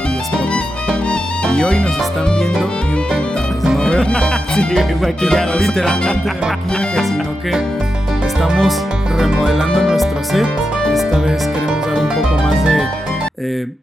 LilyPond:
<<
  \new Staff \with { instrumentName = "Fiddle" } { \time 4/4 \key g \minor \tempo 4 = 217 g''8 a''8 bes''8 b''8 bes''8 ees''8 g''8 bes''8 | a''8 bes''8 g''8 fis''8 f''8 ees''8 d''8 cis''8 | d''8 c''8 b'8 a'8 bes'8 b'8 c''8 d''8 | ees''8 r4 ees''8 f''8 g''4. |
g''8 f''8 r4. ees''8 f''8 g''8~ | g''4 g''8 f''8 r2 | g''8 f''4 r2 r8 | r4. c''8 bes'8 d''4 r8 |
r4. c''8 bes'8 d''4 r8 | r4. c''8 bes'8 d''4 r8 | r4. c''8 bes'8 d''4 f''8 | ees''8 g''8 bes''8 a''8 g''4 c'''8 a''8 | }
  \new Staff \with { instrumentName = "Mandolin" } { \time 4/4 \key g \minor r1 | r1 | r1 | r1 |
r1 | r1 | r1 | r4. c''8 bes'8 d''4 r8 |
r4. c''8 bes'8 d''4 r8 | r4. c''8 bes'8 d''4 r8 | r4. c''8 bes'8 d''4 f''8 | ees''8 g''8 bes''8 a''8 g''4 c'''8 a''8 | }
  \new Staff \with { instrumentName = "Five-string banjo" } { \time 4/4 \key g \minor r4 <g ees'>8 r4. <g ees'>8 r8 | r4 <a c' f'>8 r4. <a c' f'>8 r8 | r4 <g d'>8 r4. <g d'>8 r8 | r4 <g c' ees'>8 r4. <g c' ees'>8 r8 |
r4 <g ees'>8 r4. <g ees'>8 r8 | r4 <a c' f'>8 r4. <a c' f'>8 r8 | r4 <g d'>8 r4. <g d'>8 r8 | d'8 g8 d'8 g8 d'8 d'8 d'8 g8 |
g8 d'8 g'8 d'8 d'8 g8 d'8 g'8 | g8 d'8 g'8 d'8 d'8 g8 d'8 g'8 | g8 d'8 g'8 d'8 d'8 g8 d'8 g'8 | c'8 g8 ees'8 g8 c'8 ees'8 c'8 g8 | }
  \new Staff \with { instrumentName = "Steel-string acoustic guitar" } { \time 4/4 \key g \minor << { r4 <g bes ees' g'>4 r4 <g bes ees' g'>4 | r4 <f a c' f'>8 <c' f'>8 r2 | r4 <g bes d' g'>4 r4 <g bes d' g'>4 | r4 <ees g c' g'>4 r2 |
r4 <g bes ees' g'>8 <ees' g'>8 r4 <g bes ees' g'>8 <ees' g'>8 | r4 <f a c' f'>4 r2 | r4 <g bes d' g'>8 <d' g'>8 r4 <g bes d' g'>4 | r4 <g bes d' g'>8 <d' g'>8 r4 <g bes d' g'>4 |
r4 <g bes d' g'>4 r4 <g bes d' g'>4 | r4 <d a d' g'>4 r4 <d a d' g'>4 | r4 <d a d' g'>8 <d' g'>8 r4 <d a d' g'>4 | r4 <ees g c' g'>4 r4 <ees g c' g'>4 | } \\ { ees2 bes,2 | f,2 c4 f,4 | g,2 d2 | c2 c4 d4 |
ees2 bes,2 | f,2 c4 f,4 | g,2 d2 | g,2 d2 |
g,2 d2 | d2 a,2 | d2 a,2 | c2 g,2 | } >> }
  \new Staff \with { instrumentName = "Upright bass" } { \clef bass \time 4/4 \key g \minor ees,2 bes,,2 | f,2 ees,4 f,4 | g,2 d,2 | c,2 c,4 d,4 |
ees,4 c,4 d,4 ees,4 | f,2 ees,4 f,4 | g,2 d,2 | g,,2 d,2 |
g,,2 d,2 | d,2 a,,2 | d,2 a,,2 | c,2 g,,2 | }
>>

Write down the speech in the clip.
y Spotify. Y hoy nos están viendo bien pintados, ¿no, Bernie? sí, Pero no literalmente de maquillaje, sino que estamos remodelando nuestro set. Esta vez queremos dar un poco más de eh,